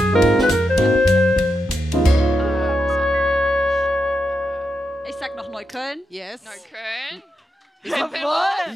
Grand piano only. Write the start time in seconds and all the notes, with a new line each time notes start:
0.13 G#3 C4 D#4 F4
0.77 A#3 C4 D#4 F#4
1.93 C#3 G#3 B3 D#4 F4
2.00 G#3
2.07 B3
2.13 D#4
2.19 F4
2.44 G#4
2.52 B4
2.60 D#5
2.69 G#5
2.79 B5
2.90 D#6
3.01 G#6
3.14 B6